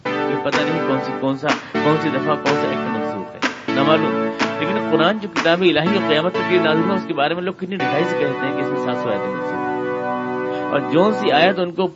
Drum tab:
CP |--x---x-|--x---x-|--x---x-|--------|
SD |--o---o-|--o---o-|--o---o-|--------|

CP |--------|--------|
SD |--------|--------|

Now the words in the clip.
یہ پتہ نہیں کون سی کون سا کون سی دفعہ کون سا ایکٹ منسوخ ہے۔ نہ معلوم لیکن قرآن جو کتاب الہی اور قیامت تک نازل ہو، اس کے بارے میں لوگ کتنی ڈھائی سے کہتے ہیں کہ اس میں سات سو آیتیں منسوخ ہیں۔ اور جون سی آیت ان